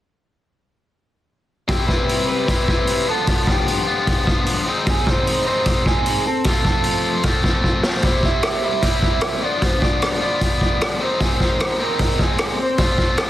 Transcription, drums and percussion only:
1.69 kick, open hi-hat
1.89 kick
2.09 open hi-hat
2.48 kick, open hi-hat
2.68 kick
2.87 open hi-hat
3.27 kick, open hi-hat
3.47 kick
3.68 open hi-hat
4.07 kick, open hi-hat
4.27 kick
4.46 open hi-hat
4.87 kick, open hi-hat
5.07 kick
5.27 open hi-hat
5.66 kick, open hi-hat
5.86 kick
6.06 open hi-hat
6.44 kick, open hi-hat
6.65 kick
6.84 open hi-hat
7.23 kick, open hi-hat
7.44 kick
7.64 kick
7.83 snare
8.02 kick, open hi-hat
8.23 kick
8.43 cross-stick, open hi-hat
8.82 kick, open hi-hat
9.02 kick
9.21 cross-stick, open hi-hat
9.62 kick, open hi-hat
9.82 kick
10.02 cross-stick, open hi-hat
10.41 kick, open hi-hat
10.61 kick
10.81 cross-stick, open hi-hat
11.21 kick, open hi-hat
11.40 kick
11.60 cross-stick, open hi-hat
11.99 kick, open hi-hat
12.19 kick
12.38 cross-stick, open hi-hat
12.78 kick, open hi-hat
12.98 kick
13.18 cross-stick, open hi-hat

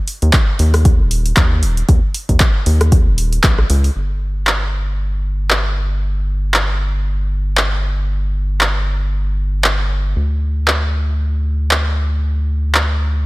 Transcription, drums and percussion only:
0.08 open hi-hat
0.22 closed hi-hat
0.33 kick, clap, closed hi-hat
0.59 open hi-hat
0.74 cross-stick, open hi-hat
0.85 kick, closed hi-hat
1.11 open hi-hat
1.26 closed hi-hat
1.37 kick, clap, closed hi-hat
1.63 open hi-hat
1.77 closed hi-hat
1.89 kick, closed hi-hat
2.14 open hi-hat
2.29 kick, closed hi-hat
2.40 kick, clap, closed hi-hat
2.66 open hi-hat
2.81 cross-stick, closed hi-hat
2.92 kick, closed hi-hat
3.18 open hi-hat
3.33 closed hi-hat
3.44 kick, clap, closed hi-hat
3.58 cross-stick
3.70 open hi-hat
3.84 open hi-hat
4.47 clap
5.50 clap
6.54 clap
7.57 clap
8.61 clap
9.64 clap
10.68 clap
11.71 clap
12.74 clap

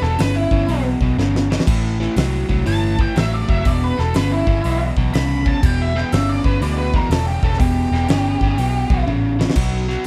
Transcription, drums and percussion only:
0.03 snare
0.19 snare, open hi-hat
0.51 kick
0.68 open hi-hat
1.01 kick
1.19 snare
1.36 snare
1.52 snare
1.60 snare
1.67 kick, crash
2.02 snare
2.16 snare, open hi-hat
2.49 kick
2.66 open hi-hat
2.99 kick
3.16 snare, open hi-hat
3.49 kick
3.65 kick, open hi-hat
4.00 snare
4.14 snare, open hi-hat
4.47 kick
4.64 open hi-hat
4.97 kick
5.14 snare, open hi-hat
5.46 kick
5.63 kick, crash
5.98 snare
6.12 snare, open hi-hat
6.44 kick
6.62 open hi-hat
6.94 kick
7.11 snare, open hi-hat
7.43 kick
7.53 snare
7.60 kick, open hi-hat
7.94 snare
8.08 snare, open hi-hat
8.41 kick
8.58 open hi-hat
8.90 kick
9.08 high tom
9.41 snare
9.50 snare
9.56 kick, crash
9.90 snare

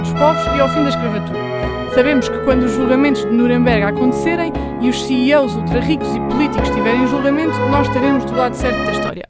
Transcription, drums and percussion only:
0.46 frame drum
1.05 frame drum
1.34 frame drum
1.63 frame drum
1.92 frame drum
2.51 frame drum
2.81 frame drum
3.67 frame drum
4.55 frame drum
4.84 frame drum
5.71 frame drum
6.58 frame drum
6.87 frame drum
7.73 frame drum
8.60 frame drum

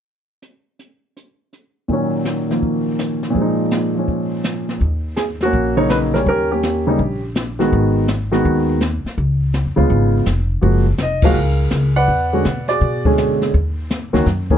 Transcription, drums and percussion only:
0.42 closed hi-hat
0.79 closed hi-hat
1.17 closed hi-hat
1.53 closed hi-hat
1.89 brush sweep, kick
2.25 snare, hi-hat pedal
2.51 snare
2.63 brush sweep, kick
2.99 snare, hi-hat pedal
3.23 snare
3.35 brush sweep, kick
3.71 snare, hi-hat pedal
4.08 brush sweep, kick
4.44 snare, hi-hat pedal
4.69 snare
4.81 brush sweep, kick
5.17 snare, hi-hat pedal
5.41 snare
5.53 brush sweep, kick
5.90 snare, hi-hat pedal
6.14 snare
6.26 brush sweep, kick
6.63 snare, hi-hat pedal
6.99 brush sweep, kick
7.35 snare, hi-hat pedal
7.60 snare
7.72 brush sweep, kick
8.08 snare, hi-hat pedal
8.33 snare
8.45 brush sweep, kick
8.81 snare, hi-hat pedal
9.06 snare
9.18 brush sweep, kick
9.54 snare, hi-hat pedal
9.90 brush sweep, kick
10.26 snare, hi-hat pedal
10.63 brush sweep, kick
10.98 snare, hi-hat pedal
11.22 kick, ride
11.34 brush sweep
11.70 snare, hi-hat pedal
12.08 brush sweep, kick
12.44 snare, hi-hat pedal
12.68 snare
12.81 brush sweep, kick
13.05 kick
13.18 snare, hi-hat pedal
13.42 snare
13.54 brush sweep, kick
13.90 snare, hi-hat pedal
14.15 snare
14.27 brush sweep, kick, snare
14.50 kick

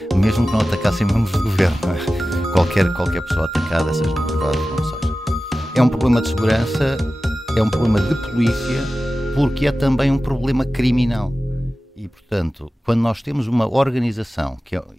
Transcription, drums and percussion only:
0.11 kick, closed hi-hat
0.23 mid tom
0.35 closed hi-hat
0.60 snare, closed hi-hat
0.85 kick, closed hi-hat
1.09 kick, closed hi-hat
1.34 kick, closed hi-hat
1.58 snare, closed hi-hat
1.83 closed hi-hat
2.07 kick, closed hi-hat
2.20 mid tom
2.32 closed hi-hat
2.57 snare, closed hi-hat
2.81 kick, closed hi-hat
3.06 kick, closed hi-hat
3.30 kick, closed hi-hat
3.55 snare, closed hi-hat
3.79 closed hi-hat
4.04 kick, closed hi-hat
4.16 mid tom
4.29 closed hi-hat
4.53 snare, closed hi-hat
4.78 kick, closed hi-hat
5.02 kick, closed hi-hat
5.27 kick, closed hi-hat
5.52 snare, closed hi-hat
5.76 closed hi-hat
6.01 kick, closed hi-hat
6.26 closed hi-hat
6.38 mid tom
6.50 snare, closed hi-hat
6.74 kick, closed hi-hat, mid tom
6.99 kick, closed hi-hat
7.24 kick, closed hi-hat
7.48 closed hi-hat, high tom
7.61 mid tom
7.73 closed hi-hat, mid tom
7.85 floor tom
7.97 kick, snare
8.47 kick, crash

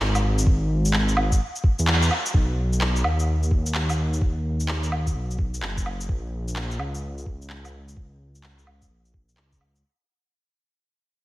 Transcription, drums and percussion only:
0.00 clap
0.15 low woodblock, shaker
0.38 shaker
0.46 kick
0.85 shaker
0.93 clap
1.09 shaker
1.17 low woodblock
1.32 kick, shaker
1.56 shaker
1.64 kick
1.79 shaker
1.87 clap
2.02 shaker
2.11 low woodblock
2.26 shaker
2.34 kick
2.73 shaker
2.81 clap
2.96 shaker
3.04 low woodblock
3.19 shaker
3.43 shaker
3.51 kick
3.66 shaker
3.75 clap
3.90 low woodblock, shaker
4.13 shaker
4.21 kick
4.60 shaker
4.68 clap
4.83 shaker
4.92 low woodblock
5.07 kick, shaker
5.31 shaker
5.39 kick
5.54 shaker
5.62 clap
5.77 kick, shaker
5.86 low woodblock
6.01 shaker
6.09 kick
6.48 shaker
6.56 clap
6.71 shaker
6.79 low woodblock
6.95 shaker
7.18 shaker
7.26 kick
7.42 shaker
7.50 clap
7.65 low woodblock, shaker
7.88 shaker
7.97 kick
8.35 shaker
8.43 clap
8.59 shaker
8.67 low woodblock
8.82 kick, shaker
9.05 shaker
9.14 kick
9.29 shaker
9.37 clap
9.52 kick, shaker
9.61 low woodblock
9.76 shaker

